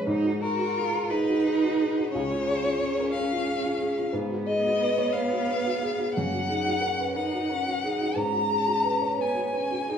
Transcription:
0.07 G#2 D#4
0.24 F#4
0.41 F#4 G#4 A#4
0.59 F#4
0.78 F4 G#4
0.94 A#4
1.10 D#4 G#4 B4
1.28 F#4
1.45 G#4
1.63 F#4
1.80 G#4
1.98 F#4
2.09 C#4 C#5
2.15 C#2
2.31 F4
2.48 G#4
2.64 F4
2.81 G#4
3.00 A#4
3.12 G#4 F5
3.32 F4
3.48 G#4
3.64 F4
3.80 G#4
3.97 F4
4.13 G#2 B3
4.30 F#4
4.47 G#4 D#5
4.66 F#4
4.81 B4
4.98 C#5
5.13 B4 F5
5.32 F#4
5.49 B4
5.66 F#4
5.83 G#4
5.98 F#4
6.14 F#2 A#3 F#5
6.33 F#4
6.48 D#4 G#4
6.66 F#4
6.81 C#4 A#4
7.00 B4
7.16 D#4 A#4 F#5
7.33 F#4
7.49 C#4 A#4
7.66 F#4
7.84 D#4 G#4
8.00 F#4
8.16 G#2 C#4 A#5
8.32 F#4
8.50 G#4
8.66 F#4
8.84 B4
9.01 C#5
9.18 B3 B4 G#5
9.35 F#4
9.53 C#4 B4
9.71 F#4
9.88 D#4 G#4

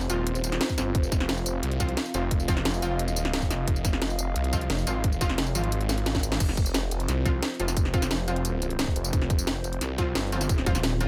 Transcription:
Already playing: C4 F4 C5
0.01 tambourine
0.10 D#1 F3 C4 F4, closed hi-hat, tambourine
0.27 closed hi-hat
0.35 closed hi-hat, tambourine
0.44 closed hi-hat, tambourine
0.52 snare, closed hi-hat
0.61 snare, closed hi-hat
0.69 kick, tambourine
0.78 G1, snare, closed hi-hat, tambourine
0.95 F1 F5, kick, closed hi-hat
1.02 D#5, tambourine
1.12 kick, snare, closed hi-hat, tambourine
1.20 snare
1.29 snare, closed hi-hat
1.37 tambourine
1.46 F1, closed hi-hat, tambourine
1.63 C2, closed hi-hat
1.72 closed hi-hat
1.80 F3 C4 F4, kick, closed hi-hat, tambourine
1.89 closed hi-hat
1.97 snare, closed hi-hat
2.06 tambourine
2.14 F1 F3 C4 F4, closed hi-hat, tambourine
2.31 kick, closed hi-hat
2.40 tambourine
2.48 F3 C4 F4, kick, snare, closed hi-hat, tambourine
2.57 snare
2.65 snare, closed hi-hat
2.74 tambourine
2.82 F3 C4 F4, closed hi-hat, tambourine
2.99 closed hi-hat
3.08 closed hi-hat, tambourine
3.16 closed hi-hat, tambourine
3.25 snare, closed hi-hat
3.33 C#1, snare, closed hi-hat
3.42 kick, tambourine
3.50 F1, snare, closed hi-hat, tambourine
3.68 F1, kick, closed hi-hat
3.76 tambourine
3.85 kick, snare, closed hi-hat, tambourine
3.93 snare
4.02 snare, closed hi-hat
4.10 tambourine
4.19 F1, closed hi-hat, tambourine
4.36 C2, closed hi-hat
4.44 closed hi-hat
4.53 F3 C4 F4, kick, closed hi-hat, tambourine
4.61 closed hi-hat
4.70 F1, snare, closed hi-hat
4.78 tambourine
4.87 G#1 F3 C4 F4, closed hi-hat, tambourine
5.04 kick, closed hi-hat
5.12 tambourine
5.21 F1 F3 C4 F4, kick, snare, closed hi-hat, tambourine
5.29 snare
5.38 snare, closed hi-hat
5.47 tambourine
5.55 G#1 F3 C4 F4, closed hi-hat, tambourine
5.64 closed hi-hat
5.72 closed hi-hat
5.81 closed hi-hat
5.89 snare, closed hi-hat, tambourine
5.98 closed hi-hat
6.06 snare, closed hi-hat
6.15 kick, snare, tambourine
6.23 closed hi-hat, tambourine
6.32 snare, closed hi-hat
6.40 F1 C4 F4 C5, kick, closed hi-hat, crash, tambourine
6.49 snare
6.57 kick, closed hi-hat, tambourine
6.66 tambourine
6.74 snare, closed hi-hat, tambourine
6.91 F1, closed hi-hat, tambourine
7.00 closed hi-hat
7.08 C2, snare, closed hi-hat, tambourine
7.25 F3 C4 F4, kick, closed hi-hat, tambourine
7.43 snare, closed hi-hat, tambourine
7.60 F1 F3 C4 F4, closed hi-hat, tambourine
7.68 snare, closed hi-hat, tambourine
7.77 kick, closed hi-hat, tambourine
7.85 snare
7.94 F3 C4 F4, kick, closed hi-hat, tambourine
8.02 snare, tambourine
8.11 snare, closed hi-hat, tambourine
8.28 F3 C4 F4, closed hi-hat, tambourine
8.36 closed hi-hat
8.45 closed hi-hat, tambourine
8.62 closed hi-hat, tambourine
8.70 closed hi-hat
8.79 snare, closed hi-hat, tambourine
8.87 kick
8.96 F1, closed hi-hat, tambourine
9.04 closed hi-hat, tambourine
9.13 F1, kick, closed hi-hat, tambourine
9.22 snare
9.30 kick, closed hi-hat, tambourine
9.39 tambourine
9.47 snare, closed hi-hat, tambourine
9.64 F1, closed hi-hat, tambourine
9.73 closed hi-hat
9.81 C2, snare, closed hi-hat, tambourine
9.98 F3 C4 F4, kick, closed hi-hat, tambourine
10.15 G1, snare, closed hi-hat, tambourine
10.32 F3 C4 F4, closed hi-hat, tambourine
10.41 snare, closed hi-hat, tambourine
10.49 kick, closed hi-hat, tambourine
10.58 snare
10.66 D#1 F3 C4 F4, kick, closed hi-hat, tambourine
10.75 snare, tambourine
10.83 snare, closed hi-hat, tambourine
11.01 F3 C4 F4, closed hi-hat, tambourine

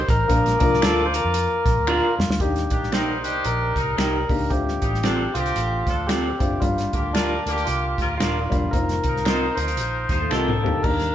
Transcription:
0.09 A1 A#4, kick, closed hi-hat
0.28 A#1 F3 A#3 D4 F4 A#4 D5, kick, closed hi-hat
0.46 snare, closed hi-hat
0.59 C2 F3 A#3 D4 F4 A#4, kick, closed hi-hat
0.74 snare
0.81 D2 D4 F4 A4 A#4 D5, finger snap, snare, closed hi-hat
1.06 C5
1.14 A#4, closed hi-hat
1.24 F2
1.34 closed hi-hat
1.66 A#1, kick, snare, closed hi-hat
1.78 D2
1.87 D4 F4 A#4 D5, finger snap
2.19 F2, snare
2.29 D2, snare
2.40 D#2 A#3 D4 D#4 G4, kick, closed hi-hat
2.56 snare, closed hi-hat
2.70 A#1 D#3 D4 G4, kick, closed hi-hat
2.83 snare
2.92 G3 A#3 D#4 G4 A#4 C5 D5, finger snap, snare, closed hi-hat
3.23 C2 D#3 D4 G4, closed hi-hat
3.44 A#1 A#4, closed hi-hat
3.76 C2 G3 D#4 A#4, kick, snare, closed hi-hat
3.97 C2 A#3 D#4 G4 A#4 D5, finger snap, snare, closed hi-hat
4.29 C#2 A#3 D4 D#4 G4, kick, open hi-hat
4.50 D2 A3 C4 D4 F4 G4, kick, closed hi-hat
4.68 snare
4.81 A1 G3 D#4 G4, kick, closed hi-hat
4.94 snare
5.03 F3 C4 D4 F4 A4 D5, finger snap, snare, closed hi-hat
5.34 C2 D3 C4 F4 G4, closed hi-hat
5.46 closed hi-hat
5.56 A1, closed hi-hat
5.87 D2 F3 D4 A4, kick, snare, closed hi-hat
6.07 C4 F4 G4 A4 D5, finger snap, snare, closed hi-hat
6.39 F#1 A3 C4 D4 F4, kick, closed hi-hat
6.60 G1 G3 A#3 D4 F4, kick, closed hi-hat
6.78 snare, closed hi-hat
6.93 D2 D3 A#3 G4, kick, closed hi-hat
7.13 G3 D4 F4 A#4 D5, finger snap, snare, closed hi-hat
7.46 D2 D3 A#3 G4, closed hi-hat
7.57 closed hi-hat
7.65 C2 F4, closed hi-hat
7.98 D2 G3 F4 A#4, kick, snare, closed hi-hat
8.18 D#1 D4 F4 A#4 D5, finger snap, snare, closed hi-hat
8.50 E1 G3 A#3 D4 F4, kick, closed hi-hat
8.71 F1 A#3 C4 D#4 F4 A#4, kick, closed hi-hat
8.89 snare, closed hi-hat
9.04 C2 F3 D#4 A#4, kick, closed hi-hat
9.16 snare
9.25 F3 C4 D#4 F4 A#4 C5 D#5, finger snap, snare, closed hi-hat
9.55 D2 F3 D#4 A#4 C5, closed hi-hat
9.68 closed hi-hat
9.77 A#1, closed hi-hat
10.09 D#2 F3 G3 D#4 C5, kick, snare, closed hi-hat
10.20 A3 F4
10.30 C2 A#3 C4 F4 G4 A4 A#4 D#5, finger snap, snare
10.47 D4 A#4, mid tom
10.63 D2 A#3 C4 D#4 G4, floor tom
10.83 D#2 A#3 D4 D#4 G4 A#4, kick, crash
11.00 snare, closed hi-hat

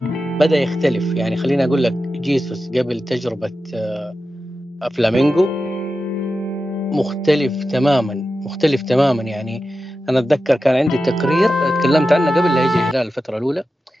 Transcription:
0.09 F3 E4
0.13 G4 A4
5.15 G3 F4
5.19 A4 C5
10.88 F3 E4 G4
10.94 A4
11.26 C5
11.93 A4
12.75 F3 E4
12.79 G4 A4

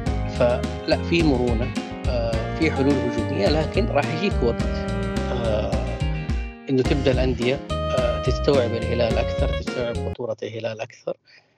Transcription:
0.06 G#1 G#2 F#3 G#3 C4 F#4 G#4 C5 F#5, kick, snare, closed hi-hat
0.34 D#2, closed hi-hat
0.50 closed hi-hat
0.63 C4 G#4 F#5, snare, closed hi-hat
0.91 F2 C4 G#4 A#4, closed hi-hat
1.19 D#2 B3 G#4 F#5, kick, snare, closed hi-hat
1.26 C4
1.34 snare, closed hi-hat
1.47 G#2 C4 G#4, kick, closed hi-hat
1.62 A#3 F#4
1.75 G#3 C4 F4 G#4 F#5, snare, closed hi-hat
1.90 F#3 D#4, muted fingered electric bass stroke
2.04 G#1, kick, closed hi-hat
2.32 A#1 A#2 A#3 D4 G#4 D5, kick, snare, closed hi-hat
2.61 F2, closed hi-hat
2.76 D4, closed hi-hat
2.90 A#3 G#4 F5, snare, closed hi-hat
3.18 G2 A#3 G#4 D5, closed hi-hat
3.46 F2 G#3 A#3 G#4 D5, kick, snare, closed hi-hat
3.61 snare, closed hi-hat
3.74 A#2 G#3, kick, closed hi-hat
4.03 A#3 G#4 D5, snare, closed hi-hat
4.31 D2 G3, kick, closed hi-hat
4.59 D#2 D#3 G3 A#3 C#4 D#4 G4 D#5, kick, snare, closed hi-hat
4.87 A#1, closed hi-hat
5.03 closed hi-hat
5.15 C2 C#4 G4 C#5, snare, closed hi-hat
5.43 C#2 C#4 G4 D#5, closed hi-hat
5.72 A#1 C#4 G4 C5, kick, snare, closed hi-hat
5.86 A#3 G4, snare, closed hi-hat
6.00 D#3 C#4 A#4, kick, closed hi-hat
6.15 A#3 G4
6.29 kick, snare
6.84 F2 F3 G#3 D#4 G#4 C5 F5, kick, snare, closed hi-hat, crash
7.13 D#2, kick, closed hi-hat
7.41 D#4 G#4 C5 F5, snare, closed hi-hat
7.56 muted fingered electric bass stroke
7.69 D#2 D#4 G#4 C5 D#5, closed hi-hat
7.97 D#2 G#3 D#4 F4 G#4 C5 F5, kick, snare, closed hi-hat
8.25 C2, kick, closed hi-hat
8.53 G2 D#4 G4 C5 F5, snare, closed hi-hat
8.60 G#4
8.82 E2, closed hi-hat
9.10 F2 C#3 F3 G#3 C#4 G#4 C#5 F5, kick, snare, closed hi-hat
9.38 D#2, kick, closed hi-hat
9.52 C#5
9.65 C#4 G#4 A#4 C5 F5, snare, closed hi-hat
9.81 muted fingered electric bass stroke
9.95 F2 C#4 G#4 C5 F5, closed hi-hat

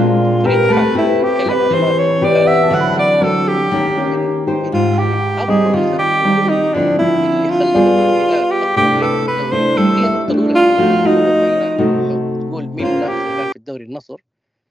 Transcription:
Already playing: A#2 G#3 C4 D4 F4 F5
0.45 C4 G4 A#4 B4
0.69 A3 B4 A5
0.94 C4 E4 G4 B4
1.24 G4
1.46 C4 G4 B4
1.70 E3 C5
1.99 C#5
2.21 C4 G4 B4 D5
2.45 E5 F#5
2.63 A5
2.70 D3 F#3 C4 E4 F#5
2.80 B5
2.99 D5
3.21 F#3 C4 E4 A4
3.48 G4
3.71 D#3 A#3 C#4 G4
3.97 A#3 C#4 G4
4.47 D#4 G4 C5
4.72 G#2 F4
4.98 G4 G5
5.48 G3 C4 D#4 G#4 D#5
5.74 D#3 F4
5.99 G4
6.24 G3 C4 D#4
6.49 D#4
6.74 D3 F3 C4 D4 E4
6.99 F3 C4 E4
7.50 F4
7.74 G3 B3 F4 G#4 D5
8.51 G4
8.76 C3 A3 D4 E4 G4
9.02 A4 B4
9.28 B4
9.52 A3 D4 E4 C5
9.77 G3 A4
10.03 E5
10.28 A3 D4 E4
10.55 F4
10.78 F3 A3 D#4 F#4
11.03 A3 D#4 F#4
11.78 C3 A3 D#4 F#4
12.79 A#3 C#4 C5
12.84 F4
13.08 G4

